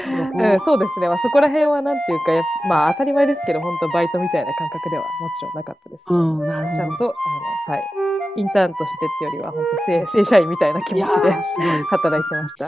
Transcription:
\new Staff \with { instrumentName = "Flute" } { \time 6/8 \key c \minor \tempo 4. = 77 c'8 g''8 d'''8 c'''8 bes''8 aes''8 | d''8 f''8 c'''8 bes''8 aes''8 g''8 | d''8 f''8 c'''8 bes''8 aes''8 bes''8 | b''4. r4. |
d''8 f''8 d'''8 c'''8 bes''8 aes''8 | g'8 f''8 g''8 b''8 c'''8 b''8 | bes'8 aes''8 ees'''8 d'''8 c'''8 bes''8 | aes'8 g''8 c'''8 d'''8 f'''8 aes'''8 | }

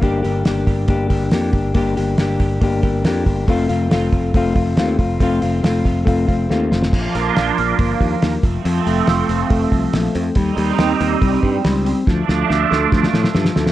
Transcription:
<<
  \new Staff \with { instrumentName = "Clean electric guitar" } { \time 4/4 \key g \minor \tempo 4 = 140 <bes d' g'>8 <d' g'>8 <bes d' g'>8 <d' g'>4 <d' g'>8 <bes d' g'>4 | <bes d' g'>8 <d' g'>8 <bes d' g'>8 <d' g'>4 <d' g'>8 <bes d' g'>4 | <a c' f'>8 <c' f'>8 <a c' f'>8 <c' f'>4 <c' f'>8 <a c' f'>4 | <a c' f'>8 <c' f'>8 <a c' f'>8 <c' f'>4 <c' f'>8 <a c' f'>4 |
<f bes d' f'>2.~ <f bes d' f'>8 <f a c'>8~ | <f a c'>1 | <g c' ees'>1 | <f a d'>1 | }
  \new Staff \with { instrumentName = "Clean electric guitar" } { \time 4/4 \key g \minor <bes d' g'>8 <d' g'>8 <bes d' g'>4 <bes d' g'>8 <d' g'>8 <bes d' g'>8 <d' g'>8 | <bes d' g'>8 <d' g'>8 <bes d' g'>4 <bes d' g'>8 <d' g'>8 <bes d' g'>8 <d' g'>8 | <a c' f'>8 <c' f'>8 <a c' f'>4 <a c' f'>8 <c' f'>8 <a c' f'>8 <c' f'>8 | <a c' f'>8 <c' f'>8 <a c' f'>4 <a c' f'>8 <c' f'>8 <a c' f'>8 <c' f'>8 |
f8 bes8 f'8 d'8 bes8 f8 bes8 f8 | f8 a8 f'8 c'8 a8 f8 a8 c'8 | g8 g8 ees'8 c'8 g8 g8 g8 c'8 | f8 f8 d'8 a8 f8 f8 f8 a8 | }
  \new Staff \with { instrumentName = "Picked electric bass" } { \clef bass \time 4/4 \key g \minor g,,8 g,,8 g,,8 g,,8 g,,8 g,,8 f,8 g,,8 | g,,8 g,,8 g,,8 g,,8 g,,8 g,,8 f,8 g,,8 | f,,8 f,,8 f,,8 f,,8 f,,8 f,,8 ees,8 f,,8 | f,,8 f,,8 f,,8 f,,8 f,,8 f,,8 ees,8 f,,8 |
bes,,8 bes,,8 bes,,8 bes,,8 g,,8 ees,8 ees,8 f,,8 | f,8 f,,8 f,,8 f,,8 f,,8 c,8 bes,,8 f,8 | ees,8 ees,8 ees,8 ees,8 c,8 g,8 cis,4 | d,8 d,8 d,8 d,8 d,8 a,8 g,8 d,8 | }
  \new DrumStaff \with { instrumentName = "Drums" } \drummode { \time 4/4 <hho bd>8 hho8 <hho sn>8 <hho bd>8 <hho bd>8 <hho bd>8 <hho sn>8 <hho bd>8 | <hho bd>8 hho8 <hho sn>8 <hho bd>8 <hho bd>8 <hho bd>8 <hho sn>8 <hho bd>8 | <hho bd>8 hho8 <hho sn>8 <hho bd>8 <hho bd>8 <hho bd>8 <hho sn>8 <hho bd>8 | <hho bd>8 hho8 <hho sn>8 <hho bd>8 <hho bd>8 <hho bd>8 sn8 sn16 sn16 |
<cymc bd>8 hho8 <hho sn>8 hho8 <hho bd>8 <hho bd>8 <hho sn>8 <hho bd>8 | hho8 hho8 <hho sn>8 hho8 <hho bd>8 <hho bd>8 <hho sn>8 hho8 | <hho bd>8 hho8 <hho sn>8 hho8 <hho bd>8 <hho bd>8 <hho sn>8 hho8 | <bd sn>8 sn8 sn8 sn8 <bd sn>16 sn16 sn16 sn16 sn16 sn16 sn16 sn16 | }
>>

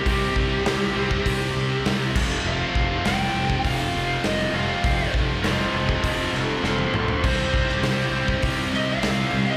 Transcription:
<<
  \new Staff \with { instrumentName = "Lead electric guitar" } { \time 4/4 \key c \dorian \tempo 4 = 100 g'2. r4 | f''4 g''4 f''4 ees''8 f''8~ | f''8 r8 <c'' ees''>8 <c'' ees''>8 <c'' ees''>8 <a' c''>8 <a' c''>8 <a' c''>8 | c''2 r8 ees''16 f''4 ees''16 | }
  \new Staff \with { instrumentName = "Distorted electric guitar" } { \time 4/4 \key c \dorian <c ees g c' g'>8 <c ees g c' g'>8 <c ees g c' g'>8 <c ees g c' g'>8 <c ees g c' g'>8 <c ees g c' g'>8 <c ees g c' g'>8 <f a c' f'>8 | <f a c' f'>8 <f a c' f'>8 <f a c' f'>8 <f a c' f'>8 <f a c' f'>8 <f a c' f'>8 <f a c' f'>8 <f a c' f'>8 | <f a c' f'>8 <f a c' f'>8 <f a c' f'>8 <f a c' f'>8 <f a c' f'>8 <f a c' f'>8 <f a c' f'>8 <f a c' f'>8 | <c ees g c' g'>8 <c ees g c' g'>8 <c ees g c' g'>8 <c ees g c' g'>8 <c ees g c' g'>8 <c ees g c' g'>8 <c ees g c' g'>8 <c ees g c' g'>8 | }
  \new Staff \with { instrumentName = "Distorted electric guitar" } { \clef bass \time 4/4 \key c \dorian <c g c'>4. <c g c'>2 <f, c f>8~ | <f, c f>4 <f, c f>2~ <f, c f>8 <f, c f>8~ | <f, c f>4 <f, c f>2~ <f, c f>8 r8 | <c g c'>4. <c g c'>2~ <c g c'>8 | }
  \new Staff \with { instrumentName = "Fingered electric bass" } { \clef bass \time 4/4 \key c \dorian c,8 c,8 c,8 c,8 c,8 c,8 c,8 f,,8 | f,,8 f,,8 f,,8 f,,8 f,,8 f,,8 f,,8 f,,8 | f,,8 f,,8 f,,8 f,,8 f,,8 f,,8 f,,8 bes,,8 | c,8 c,8 c,8 c,8 c,8 c,8 c,8 c,8 | }
  \new DrumStaff \with { instrumentName = "Drums" } \drummode { \time 4/4 <hho bd>8 bd8 <hho sn>8. bd16 <hho bd>4 <hho sn>8 <cymc bd>8 | r8 bd8 <hho sn>8. bd16 <hho bd>4 <hho sn>4 | <hho bd>8 bd8 <hho sn>8. bd16 <hho bd>8 sn8 sn16 tommh16 toml16 tomfh16 | <cymc bd>8 bd16 sn16 <hho sn>8. bd16 <hho bd>8 sn8 <hho sn>4 | }
>>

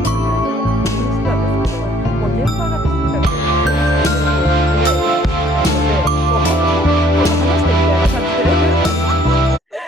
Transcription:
<<
  \new Staff \with { instrumentName = "Synth bell" } { \time 4/4 \key d \dorian \tempo 4 = 75 cis'''2. e'''4 | d'''8 g'''8 f'''4 e'''4 r8 d'''8~ | d'''2. e'''4 | }
  \new Staff \with { instrumentName = "Analog synth pad" } { \time 4/4 \key d \dorian << { <cis' g'>1 | <a' c'' f''>1 | <g' b' e''>1 | } \\ { a1 | d'1~ | d'1 | } >> }
  \new Staff \with { instrumentName = "Clean electric guitar" } { \time 4/4 \key d \dorian e'8 cis'4 e'4 f'8 g'8 e'8 | f'8 d'4 f'4 g'8 a'8 f'8 | e'8 d'4 e'4 f'8 g'8 e'8 | }
  \new Staff \with { instrumentName = "Overdriven electric guitar" } { \time 4/4 \key d \dorian r1 | <d a c' f'>8 <a c' f'>8 <d a c' f'>8 <a c' f'>8 <d a c' f'>8 <a c' f'>8 <d a c' f'>8 <a c' f'>8 | <e, b, e g d' e'>8 <e g d' e'>8 <e, b, e g d' e'>8 <e g d' e'>8 <e g d' e'>8 <g d' e'>8 <e, b, e g d' e'>8 <e g d' e'>8 | }
  \new Staff \with { instrumentName = "Fingered electric bass" } { \clef bass \time 4/4 \key d \dorian a,,8 r16 a,,16 r8 g,,8 a,,8 a,,8 a,,8 cis,8 | d,8 d,8 d,8 d,8. r16 d,8 d,8 d,8 | e,8 e,8 r8 e,8. r16 e,8 e,8 c,8 | }
  \new DrumStaff \with { instrumentName = "Drums" } \drummode { \time 4/4 hh4 <hh sn>4 <bd sn>8 tommh16 tommh16 toml8 tomfh16 tomfh16 | <cymc bd>4 <hh sn tamb>4 hh8 bd8 <hh sn tamb>4 | hh4 <hh sn tamb>4 <hh bd>4 <hh sn tamb>4 | }
>>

